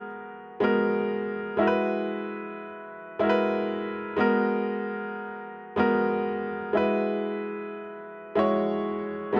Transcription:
Already playing: G#3 B3 F#4 A#4
0.60 G#3 B3 F#4 A#4
1.57 G#3 E4 F#4
1.61 A#4
1.67 B4
3.19 G#3 E4 F#4 A#4
3.29 B4
4.16 G#3 B3 F#4 A#4
5.76 G#3 B3 F#4 A#4
6.73 G#3 E4 F#4
6.77 B4
8.35 G#3 E4 F#4 C#5
9.33 G#3 B3 F#4 A4

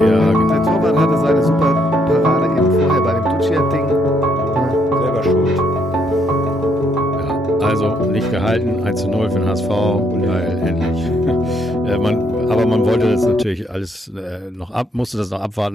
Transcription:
Already playing: E3 E5
0.01 A2 A4
0.19 E3
0.35 C#6
0.50 E5
0.67 C#4 A5
0.83 A4
0.97 E3 C#6
1.12 E5
1.28 C#4 A4
1.45 E3
1.62 C#6
1.76 E5
1.92 C#4 A5
2.09 A4
2.25 E3 C#6
2.42 E5
2.57 F#2 E5
2.73 A4
2.90 C#6
3.08 E5
3.25 C#4 A5
3.39 A4
3.57 C#3 C#6
3.72 E5
3.90 C#4 A4
4.05 C#3
4.23 C#6
4.39 E5
4.56 C#4 A5
4.73 A4
4.91 C#3 C#6
5.07 E5
5.25 F#2 A4
5.42 C#3
5.58 C#6
5.76 E5
5.94 C#4 A5
6.11 A4
6.29 C#3 C#6
6.46 E5
6.62 C#4 A4
6.80 C#3
6.97 C#6
7.13 E5
7.30 C#4 A5
7.48 A4
7.64 C#3 C#6
7.83 E5
7.99 B1 D5
8.16 B3
8.22 B4
8.34 D4
8.45 F#2
8.51 F#2
8.67 B3 D5
8.84 F#2 B4
8.97 D4
9.08 D5
9.14 B3
9.31 F#2 B4
9.46 B3
9.53 D5
9.64 D4
9.76 B4
9.81 F#2
9.98 B3 D5
10.14 F#2
10.21 B4
10.32 D4
10.42 D5
10.47 B3
10.62 E2 E5
10.81 B3 B4
11.06 B2
11.11 B2
11.28 B3 E5
11.42 B2
11.48 B4
11.69 E5
11.74 B3
11.90 B2 B4
12.06 B3
12.10 E5
12.33 B4
12.40 B2
12.55 B3 E5
12.73 B2
12.78 B4
13.00 E5
13.05 B3
13.22 B2 D5
13.39 B3

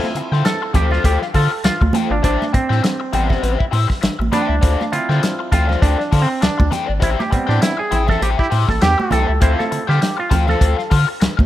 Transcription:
Already playing: F3 C4 E4
0.03 snare, high conga
0.15 D3, muted overdriven electric guitar stroke, closed hi-hat, muted conga
0.32 D3 F4 A4 C5 G5, snare
0.45 A4, muted overdriven electric guitar stroke, snare, closed hi-hat
0.62 muted overdriven electric guitar stroke
0.74 D2 F4 G4 A4 C5 G5, kick, closed hi-hat, muted conga, low conga
0.91 F4 A4 C5 F5, snare, low conga
1.04 D2 F4 G4 A4 C5 G5, kick, closed hi-hat, muted conga
1.22 muted overdriven electric guitar stroke, snare
1.34 D3 F4 A4 C5 F5, kick, open hi-hat, muted conga
1.51 muted overdriven electric guitar stroke
1.64 D2 F4, muted overdriven electric guitar stroke, snare, closed hi-hat
1.81 D2, muted overdriven electric guitar stroke, kick, high conga
1.93 F4 A4 C5 G5, snare, closed hi-hat, muted conga, high conga, low conga
2.10 G#1 D4, muted overdriven electric guitar stroke
2.23 A1 D4 E4 G4 C5 E5, kick, closed hi-hat, muted conga
2.42 snare, high conga
2.53 A2 C4, muted overdriven electric guitar stroke, kick, closed hi-hat, muted conga
2.69 A2 E4 G4 C5 G5, snare
2.82 muted overdriven electric guitar stroke, snare, closed hi-hat, muted conga
3.00 muted overdriven electric guitar stroke
3.13 A1 G3 B3 C4 E4 G4 C5 G5, closed hi-hat, low conga
3.29 E4 G4 C5 E5, kick, snare, low conga
3.42 A1 E4 G4 C5 G5, closed hi-hat, muted conga
3.59 muted overdriven electric guitar stroke, kick
3.71 A2 E4 G4 C5 E5, open hi-hat, muted conga
3.88 muted overdriven electric guitar stroke, kick, snare
4.01 A1, muted overdriven electric guitar stroke, snare, closed hi-hat, muted conga
4.19 A1, muted overdriven electric guitar stroke, high conga
4.32 D4 E4 G4 C5 G5, snare, closed hi-hat, muted conga, high conga, low conga
4.48 C#2, muted overdriven electric guitar stroke
4.61 D2 D4 A4 C5 F5, kick, closed hi-hat, muted conga
4.81 snare, high conga
4.92 D3 F3 C4 E4 F4, muted overdriven electric guitar stroke, closed hi-hat
5.09 D3 D4 A4 C5 G5, snare
5.22 muted overdriven electric guitar stroke, snare, closed hi-hat, muted conga
5.39 muted overdriven electric guitar stroke
5.52 D2 D4 F4 A4 C5 G5, kick, closed hi-hat, muted conga, low conga
5.69 D4 A4 C5 F5, snare, low conga
5.82 D2 D4 A4 C5 G5, kick, closed hi-hat, muted conga
5.99 muted overdriven electric guitar stroke, snare
6.11 D3 D4 A4 C5 F5, kick, open hi-hat
6.22 C4
6.28 muted overdriven electric guitar stroke
6.41 D2 D4, muted overdriven electric guitar stroke, snare, closed hi-hat
6.58 D2, muted overdriven electric guitar stroke, kick, high conga
6.71 D4 A4 C5 G5, snare, closed hi-hat, high conga, low conga
6.88 G#1, muted overdriven electric guitar stroke
7.00 A1 E4 G4 C5 E5, kick, closed hi-hat, muted conga
7.19 G4, snare, high conga
7.30 A2 G3 B3 C4, muted overdriven electric guitar stroke, kick, closed hi-hat
7.47 A2 D4 E4 G4 C5 G5, snare
7.61 E4, muted overdriven electric guitar stroke, snare, closed hi-hat, muted conga
7.77 G#4, muted overdriven electric guitar stroke
7.91 A1 E4 G4 C5 G5, closed hi-hat, muted conga, low conga
8.07 E4 G4 A4 C5 E5, kick, snare, low conga
8.21 A1 E4 G4 C5 G5, closed hi-hat, muted conga
8.38 E4 G4, muted overdriven electric guitar stroke, kick
8.50 A2 E4 G4 C5 E5, open hi-hat, muted conga
8.68 A1 A4, muted overdriven electric guitar stroke, kick, snare, high conga
8.81 E2 G4, muted overdriven electric guitar stroke, snare, closed hi-hat, muted conga
8.98 muted overdriven electric guitar stroke, high conga
9.11 C2 E4 G4 A4 C5 G5, snare, closed hi-hat, muted conga, high conga, low conga
9.28 C#2, muted overdriven electric guitar stroke
9.41 D2 F3 C4 E4 F4 A4 C5 F5, kick, closed hi-hat, muted conga
9.59 A4, snare, high conga
9.71 D3, muted overdriven electric guitar stroke, closed hi-hat
9.87 D3 F4 G4 A4 C5 G5, snare
10.00 muted overdriven electric guitar stroke, snare, closed hi-hat, muted conga
10.17 F4, muted overdriven electric guitar stroke
10.30 D2 F4 A4 C5 G5, kick, closed hi-hat, muted conga, low conga
10.47 F4 A4 C5 F5, snare, low conga
10.60 D2 F4 A4 C5 G5, kick, closed hi-hat
10.77 muted overdriven electric guitar stroke, snare
10.90 D3 F4 A4 C5 F5, kick, open hi-hat
11.07 muted overdriven electric guitar stroke
11.21 D2, muted overdriven electric guitar stroke, snare, closed hi-hat, muted conga
11.37 D2, muted overdriven electric guitar stroke, kick, high conga

